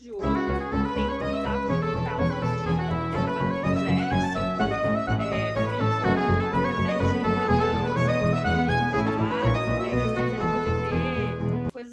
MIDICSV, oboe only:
0, 0, Header, 1, 2, 480
1, 0, Start_track
1, 0, Key_signature, 4, "minor"
1, 0, Tempo, 483871
1, 230, Time_signature, 3, 2, 24, 8
1, 5999, Key_signature, 4, "major"
1, 8867, Tempo, 493421
1, 11549, End_track
2, 0, Start_track
2, 0, Title_t, "Oboe"
2, 0, Program_c, 0, 68
2, 226, Note_on_c, 0, 64, 102
2, 356, Note_on_c, 0, 66, 92
2, 371, Note_off_c, 0, 64, 0
2, 592, Note_off_c, 0, 66, 0
2, 598, Note_on_c, 0, 68, 86
2, 724, Note_on_c, 0, 69, 97
2, 738, Note_off_c, 0, 68, 0
2, 843, Note_on_c, 0, 71, 84
2, 858, Note_off_c, 0, 69, 0
2, 1083, Note_on_c, 0, 73, 88
2, 1098, Note_off_c, 0, 71, 0
2, 1205, Note_on_c, 0, 75, 102
2, 1220, Note_off_c, 0, 73, 0
2, 1314, Note_off_c, 0, 75, 0
2, 1320, Note_on_c, 0, 76, 91
2, 1438, Note_off_c, 0, 76, 0
2, 1448, Note_on_c, 0, 71, 103
2, 1676, Note_off_c, 0, 71, 0
2, 1682, Note_on_c, 0, 73, 94
2, 1801, Note_off_c, 0, 73, 0
2, 1807, Note_on_c, 0, 69, 92
2, 1915, Note_off_c, 0, 69, 0
2, 2047, Note_on_c, 0, 71, 80
2, 2161, Note_off_c, 0, 71, 0
2, 2167, Note_on_c, 0, 73, 102
2, 2287, Note_on_c, 0, 71, 87
2, 2302, Note_off_c, 0, 73, 0
2, 2399, Note_on_c, 0, 69, 89
2, 2414, Note_off_c, 0, 71, 0
2, 2636, Note_off_c, 0, 69, 0
2, 2642, Note_on_c, 0, 68, 93
2, 2697, Note_off_c, 0, 68, 0
2, 2764, Note_on_c, 0, 66, 76
2, 2819, Note_off_c, 0, 66, 0
2, 2887, Note_on_c, 0, 64, 93
2, 3127, Note_on_c, 0, 69, 96
2, 3142, Note_off_c, 0, 64, 0
2, 3239, Note_off_c, 0, 69, 0
2, 3245, Note_on_c, 0, 71, 104
2, 3484, Note_on_c, 0, 73, 96
2, 3499, Note_off_c, 0, 71, 0
2, 3608, Note_on_c, 0, 75, 106
2, 3623, Note_off_c, 0, 73, 0
2, 3720, Note_off_c, 0, 75, 0
2, 3726, Note_on_c, 0, 76, 93
2, 3835, Note_off_c, 0, 76, 0
2, 3962, Note_on_c, 0, 78, 97
2, 4079, Note_on_c, 0, 80, 104
2, 4094, Note_off_c, 0, 78, 0
2, 4193, Note_off_c, 0, 80, 0
2, 4199, Note_on_c, 0, 81, 100
2, 4310, Note_off_c, 0, 81, 0
2, 4316, Note_on_c, 0, 76, 112
2, 4554, Note_off_c, 0, 76, 0
2, 4558, Note_on_c, 0, 78, 110
2, 4613, Note_off_c, 0, 78, 0
2, 4671, Note_on_c, 0, 75, 120
2, 4912, Note_on_c, 0, 76, 87
2, 4927, Note_off_c, 0, 75, 0
2, 5027, Note_off_c, 0, 76, 0
2, 5033, Note_on_c, 0, 78, 115
2, 5088, Note_off_c, 0, 78, 0
2, 5153, Note_on_c, 0, 76, 93
2, 5277, Note_on_c, 0, 75, 111
2, 5292, Note_off_c, 0, 76, 0
2, 5512, Note_off_c, 0, 75, 0
2, 5518, Note_on_c, 0, 73, 104
2, 5572, Note_off_c, 0, 73, 0
2, 5631, Note_on_c, 0, 71, 96
2, 5756, Note_on_c, 0, 69, 116
2, 5771, Note_off_c, 0, 71, 0
2, 6000, Note_on_c, 0, 66, 113
2, 6015, Note_off_c, 0, 69, 0
2, 6112, Note_off_c, 0, 66, 0
2, 6118, Note_on_c, 0, 68, 107
2, 6360, Note_on_c, 0, 69, 106
2, 6375, Note_off_c, 0, 68, 0
2, 6479, Note_on_c, 0, 71, 124
2, 6494, Note_off_c, 0, 69, 0
2, 6596, Note_on_c, 0, 73, 109
2, 6610, Note_off_c, 0, 71, 0
2, 6830, Note_on_c, 0, 75, 92
2, 6845, Note_off_c, 0, 73, 0
2, 6939, Note_off_c, 0, 75, 0
2, 6945, Note_on_c, 0, 71, 102
2, 7054, Note_off_c, 0, 71, 0
2, 7181, Note_on_c, 0, 69, 118
2, 7419, Note_off_c, 0, 69, 0
2, 7425, Note_on_c, 0, 68, 117
2, 7480, Note_off_c, 0, 68, 0
2, 7536, Note_on_c, 0, 69, 104
2, 7647, Note_off_c, 0, 69, 0
2, 7780, Note_on_c, 0, 71, 103
2, 7903, Note_on_c, 0, 73, 122
2, 7918, Note_off_c, 0, 71, 0
2, 8024, Note_on_c, 0, 75, 104
2, 8039, Note_off_c, 0, 73, 0
2, 8263, Note_on_c, 0, 76, 97
2, 8278, Note_off_c, 0, 75, 0
2, 8372, Note_off_c, 0, 76, 0
2, 8378, Note_on_c, 0, 78, 124
2, 8621, Note_on_c, 0, 80, 116
2, 8636, Note_off_c, 0, 78, 0
2, 8852, Note_off_c, 0, 80, 0
2, 8858, Note_on_c, 0, 68, 115
2, 8914, Note_off_c, 0, 68, 0
2, 8986, Note_on_c, 0, 69, 93
2, 9094, Note_off_c, 0, 69, 0
2, 9221, Note_on_c, 0, 71, 107
2, 9343, Note_on_c, 0, 73, 106
2, 9357, Note_off_c, 0, 71, 0
2, 9458, Note_off_c, 0, 73, 0
2, 9464, Note_on_c, 0, 75, 101
2, 9693, Note_off_c, 0, 75, 0
2, 9698, Note_on_c, 0, 76, 85
2, 9754, Note_off_c, 0, 76, 0
2, 9824, Note_on_c, 0, 75, 99
2, 9932, Note_off_c, 0, 75, 0
2, 10060, Note_on_c, 0, 66, 95
2, 10169, Note_off_c, 0, 66, 0
2, 10294, Note_on_c, 0, 69, 113
2, 10775, Note_off_c, 0, 69, 0
2, 10791, Note_on_c, 0, 68, 79
2, 11260, Note_off_c, 0, 68, 0
2, 11549, End_track
0, 0, End_of_file